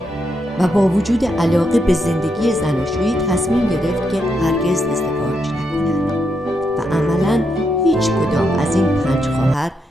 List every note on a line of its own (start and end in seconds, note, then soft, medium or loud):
0.05 1.05 D2 soft
0.05 0.43 D3 soft
0.05 0.26 D4 soft
0.05 0.26 G4 soft
0.05 1.06 B4 soft
0.05 0.46 E5 soft
0.27 0.47 B3 soft
0.27 0.47 B4 soft
0.46 0.56 D3 soft
0.46 0.67 D4 soft
0.46 0.67 G4 soft
0.46 1.07 D5 soft
0.58 0.67 C3 soft
0.66 0.87 B2 soft
0.66 0.86 B3 soft
0.66 0.87 B4 soft
0.86 1.07 E3 soft
0.86 1.05 D4 soft
0.86 1.05 F#4 soft
1.07 1.26 D3 soft
1.07 1.26 A3 soft
1.07 1.26 A4 soft
1.24 1.34 G1 soft
1.24 1.34 G2 soft
1.24 2.40 B3 soft
1.24 1.44 B3 soft
1.24 1.43 E4 soft
1.24 3.43 D5 soft
1.24 1.44 D5 soft
1.24 1.44 G5 soft
1.43 1.53 G1 soft
1.43 1.52 G2 soft
1.43 1.62 B3 soft
1.43 1.63 D4 soft
1.43 1.63 D5 soft
1.43 1.62 G5 soft
1.61 1.71 G1 soft
1.61 1.71 G2 soft
1.61 1.81 B3 soft
1.61 1.81 E4 medium
1.61 1.80 D5 soft
1.61 1.81 G5 soft
1.81 1.90 G1 soft
1.81 1.90 G2 soft
1.81 2.00 B3 soft
1.81 2.01 F#4 soft
1.81 1.99 D5 soft
1.81 1.99 G5 soft
1.99 2.09 G1 soft
1.99 2.09 G2 soft
1.99 2.19 B3 soft
1.99 2.07 G4 medium
1.99 2.18 D5 soft
1.99 2.19 G5 soft
2.06 2.14 A4 soft
2.12 2.37 G4 medium
2.20 2.28 G1 soft
2.20 2.27 G2 soft
2.20 2.38 B3 soft
2.20 2.37 D5 soft
2.20 2.39 G5 soft
2.36 2.46 D2 soft
2.36 2.46 D3 soft
2.36 3.48 F#3 soft
2.36 2.55 A3 soft
2.36 2.74 A4 medium
2.36 2.55 D5 soft
2.36 2.57 F#5 soft
2.56 2.65 D2 soft
2.56 2.65 D3 soft
2.56 2.74 A3 soft
2.56 2.75 D5 soft
2.56 2.75 F#5 soft
2.73 2.83 D2 soft
2.73 2.83 D3 soft
2.73 2.92 A3 soft
2.73 3.10 F#4 medium
2.73 2.92 D5 soft
2.73 2.93 F#5 soft
2.93 3.01 D2 soft
2.93 3.01 D3 soft
2.93 3.09 A3 soft
2.93 3.11 D5 soft
2.93 3.11 F#5 soft
3.10 3.20 D2 medium
3.10 3.19 D3 soft
3.10 3.28 A3 soft
3.10 3.47 F#4 medium
3.10 3.29 D5 soft
3.10 3.30 F#5 soft
3.29 3.38 D2 medium
3.29 3.37 D3 soft
3.29 3.47 A3 soft
3.29 3.47 D5 soft
3.29 3.48 F#5 soft
3.46 4.17 B1 medium
3.46 4.17 B2 medium
3.46 4.21 G3 soft
3.46 3.81 B3 soft
3.46 3.55 G4 medium
3.46 4.21 D5 soft
3.46 3.81 D5 medium
3.46 3.83 G5 medium
3.64 3.73 A4 medium
3.83 4.19 B3 medium
3.83 4.01 B4 medium
3.83 4.20 D5 soft
3.83 4.21 G5 soft
4.01 4.20 G4 medium
4.19 4.58 C2 medium
4.19 4.58 C3 soft
4.19 4.55 A3 soft
4.19 5.53 A3 soft
4.19 4.28 F#4 medium
4.19 4.59 C5 soft
4.19 4.58 E5 soft
4.19 4.58 A5 soft
4.38 4.57 E4 medium
4.56 5.52 D2 soft
4.56 5.51 D3 soft
4.56 5.50 A3 soft
4.56 5.34 F#4 medium
4.56 6.83 D5 soft
4.56 4.93 D5 soft
4.56 5.52 A5 soft
4.97 5.05 E5 soft
5.17 5.35 D5 soft
5.34 5.42 E5 soft
5.53 5.71 F#5 soft
5.71 6.03 G1 soft
5.71 6.03 G2 soft
5.71 6.85 B3 soft
5.71 5.89 E4 medium
5.91 6.09 D4 soft
6.08 6.16 B3 soft
6.08 6.28 E4 medium
6.08 6.17 D5 soft
6.08 6.16 G5 soft
6.28 6.36 F#4 medium
6.45 6.53 B3 soft
6.45 6.82 G4 medium
6.45 6.55 D5 soft
6.45 6.55 G5 soft
6.82 7.15 D2 medium
6.82 7.15 D3 medium
6.82 7.92 F#3 soft
6.82 7.19 A4 medium
6.82 7.64 D5 soft
7.20 7.28 A3 medium
7.20 7.39 F#4 medium
7.20 7.28 D5 soft
7.20 7.29 F#5 soft
7.39 7.56 E4 medium
7.56 7.65 A3 soft
7.56 7.92 F#4 medium
7.56 7.64 D5 medium
7.56 7.64 F#5 medium
7.91 8.26 A1 medium
7.91 8.26 A2 medium
7.91 8.67 A3 medium
7.91 8.26 A3 medium
7.91 8.10 E4 medium
7.91 8.30 C5 soft
7.91 8.27 C5 medium
7.91 8.25 A5 medium
8.11 8.19 G4 medium
8.28 8.66 F1 medium
8.28 8.66 F2 medium
8.28 8.65 A3 medium
8.28 8.34 A4 medium
8.28 9.07 D5 medium
8.28 8.65 D5 medium
8.28 8.65 A5 medium
8.38 8.42 G4 medium
8.47 8.56 F4 medium
8.65 9.05 G1 medium
8.65 9.05 G2 medium
8.65 9.06 B3 soft
8.65 9.05 B3 soft
8.65 8.85 E4 medium
8.65 9.04 D5 medium
8.65 9.02 G5 medium
8.85 9.05 D4 medium
9.03 9.54 C2 soft
9.03 9.54 C3 soft
9.03 9.12 C3 soft
9.03 9.54 C4 medium
9.03 9.41 C4 soft
9.03 9.54 C4 soft
9.03 9.54 E5 soft
9.03 9.54 G5 soft
9.14 9.20 C3 soft
9.22 9.29 C3 soft
9.30 9.36 C3 soft
9.37 9.45 C3 soft
9.45 9.53 C3 soft
9.45 9.54 D4 soft